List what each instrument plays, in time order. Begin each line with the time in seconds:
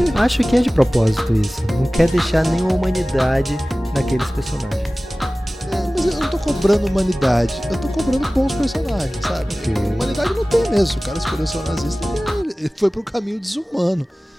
Already playing: analog synth bass D#1, ambient pad C#4 G#4 F#5 A#5, analog synth pad A#4 A#5, marimba C#5
0.06 closed hi-hat, high conga, shaker
0.17 kick, snare, clap, closed hi-hat, tambourine, shaker
0.31 analog synth bass G#1
0.43 synth stab C3 F#3 A#3 F4, ambient pad A#4, open hi-hat, tambourine, high conga, shaker
0.57 closed hi-hat, shaker
0.68 analog synth bass G#1, kick, closed hi-hat, tambourine, shaker
0.81 ambient pad G#5, finger snap, closed hi-hat, high conga
0.93 marimba A#4, open hi-hat, tambourine, shaker
1.03 ambient pad D#5
1.07 analog synth bass G#1, snare, closed hi-hat, low conga, shaker
1.18 marimba A#4, kick, snare, clap, closed hi-hat, tambourine, high conga, shaker
1.32 analog synth bass G#1
1.43 open hi-hat, tambourine, low conga, shaker
1.57 analog synth bass D#2, closed hi-hat, high conga, shaker
1.69 synth stab C3 F#3 A#3 F4, marimba C5, kick, closed hi-hat, tambourine, shaker
1.94 analog synth bass G#1, synth stab C3 F#3 A#3 F4, ambient pad C6, snare, open hi-hat, shaker
2.08 closed hi-hat, high conga, shaker
2.19 kick, snare, clap, closed hi-hat, tambourine, shaker
2.33 analog synth bass G#1, snare
2.44 synth stab C3 F#3 A#3 F4, open hi-hat, tambourine, high conga, shaker
2.58 snare, closed hi-hat, shaker
2.70 analog synth bass G#1, marimba D#5, kick, closed hi-hat, tambourine, shaker
2.83 finger snap, high conga, low conga
2.95 marimba C5, open hi-hat, tambourine, shaker
3.08 analog synth bass G#1, closed hi-hat, low conga, shaker
3.20 kick, snare, clap, closed hi-hat, tambourine, high conga, shaker
3.34 analog synth bass G#1
3.45 open hi-hat, tambourine, low conga, shaker
3.59 analog synth bass D#2, closed hi-hat, high conga, shaker
3.71 synth stab C3 F#3 A#3 F4, kick, closed hi-hat, tambourine, shaker
3.84 snare
3.96 analog synth bass G#1, synth stab C3 F#3 A#3 F4, kick, open hi-hat, tambourine, shaker
4.09 closed hi-hat, high conga, shaker
4.20 kick, snare, clap, closed hi-hat, tambourine, shaker
4.35 analog synth bass G#1
4.46 open hi-hat, tambourine, high conga, shaker
4.60 closed hi-hat, shaker
4.71 analog synth bass D#1, analog synth pad F#4 G#5, ambient pad G#4, marimba C#5, kick, closed hi-hat, tambourine, shaker
4.85 ambient pad C#5, finger snap, closed hi-hat, high conga
4.97 open hi-hat, tambourine, shaker
5.10 analog synth bass D#1, snare, closed hi-hat, low conga, shaker
5.21 marimba F#5, ambient pad A#5, kick, snare, clap, closed hi-hat, tambourine, high conga, shaker
5.35 analog synth bass D#1, ambient pad F#4
5.47 open hi-hat, tambourine, low conga, shaker
5.61 analog synth bass A#1, closed hi-hat, high conga, shaker
5.72 synth stab C#3 F#3 G#3 F4, marimba F5, kick, closed hi-hat, tambourine, shaker
5.97 analog synth bass D#1, synth stab C#3 F#3 G#3 F4, snare, open hi-hat, shaker
6.10 closed hi-hat, high conga, shaker
6.22 marimba D#5, kick, snare, clap, closed hi-hat, tambourine, shaker
6.37 analog synth bass D#1, snare
6.47 synth stab C#3 F#3 G#3 F4, snare, open hi-hat, tambourine, high conga, shaker
6.55 snare, tambourine
6.62 snare, closed hi-hat, tambourine, shaker
6.68 snare, tambourine
6.73 analog synth bass D#1, marimba C#5, kick, closed hi-hat, tambourine, shaker
6.87 finger snap, high conga, low conga
6.98 open hi-hat, tambourine, shaker
7.12 analog synth bass D#1, closed hi-hat, low conga, shaker
7.23 marimba C#5, kick, snare, clap, closed hi-hat, tambourine, high conga, shaker
7.37 analog synth bass D#1
7.49 marimba D#5, open hi-hat, tambourine, low conga, shaker
7.63 analog synth bass A#1, marimba D#5, closed hi-hat, high conga, shaker
7.74 synth stab C#3 F#3 G#3 F4, kick, closed hi-hat, tambourine, shaker
7.88 snare
7.99 analog synth bass D#1, synth stab C#3 F#3 G#3 F4, kick, open hi-hat, tambourine, shaker
8.13 closed hi-hat, high conga, shaker
8.24 kick, snare, clap, closed hi-hat, tambourine, shaker
8.38 analog synth bass G#1
8.49 synth stab C3 F#3 A#3 F4, ambient pad A#4, open hi-hat, tambourine, high conga, shaker
8.63 closed hi-hat, shaker
8.75 analog synth bass G#1, marimba A#4, ambient pad D#6, kick, closed hi-hat, tambourine, shaker
8.88 finger snap, closed hi-hat, high conga
8.93 ambient pad D#5
8.99 open hi-hat, tambourine, shaker
9.14 analog synth bass G#1, snare, closed hi-hat, low conga, shaker
9.18 ambient pad G#5
9.25 marimba D#5, kick, snare, clap, closed hi-hat, tambourine, high conga, shaker
9.39 analog synth bass G#1
9.50 open hi-hat, tambourine, low conga, shaker
9.64 analog synth bass D#2, closed hi-hat, high conga, shaker
9.75 synth stab C3 F#3 A#3 F4, marimba C5, kick, closed hi-hat, tambourine, shaker
10.00 analog synth bass G#1, synth stab C3 F#3 A#3 F4, snare, open hi-hat, tambourine, shaker
10.15 snare, closed hi-hat, tambourine, high conga, shaker
10.25 kick, clap, closed hi-hat, tambourine, shaker
10.40 analog synth bass G#1, snare
10.51 synth stab C3 F#3 A#3 F4, marimba C5, snare, open hi-hat, tambourine, high conga, shaker
10.65 marimba F5, closed hi-hat, shaker
10.76 analog synth bass G#1, kick, closed hi-hat, tambourine, shaker
10.90 finger snap, high conga, low conga
11.01 open hi-hat, tambourine, shaker
11.15 analog synth bass G#1, closed hi-hat, low conga, shaker
11.26 kick, snare, clap, closed hi-hat, tambourine, high conga, shaker
11.41 analog synth bass G#1
11.51 open hi-hat, tambourine, low conga, shaker
11.66 analog synth bass D#2, closed hi-hat, high conga, shaker
11.77 synth stab C3 F#3 A#3 F4, kick, closed hi-hat, tambourine, shaker
11.91 snare
12.02 analog synth bass G#1, synth stab C3 F#3 A#3 F4, kick, open hi-hat, shaker
12.15 closed hi-hat, high conga, shaker
12.27 kick, snare, clap, closed hi-hat, tambourine, shaker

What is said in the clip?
De... Acho que é de propósito isso. Não quer deixar é. nenhuma humanidade naqueles personagens. É, mas eu não tô cobrando humanidade. Eu tô cobrando bons personagens, sabe? Okay. Humanidade não tem mesmo. Se o cara escolheu ser um nazista, ele, ele foi pro caminho desumano.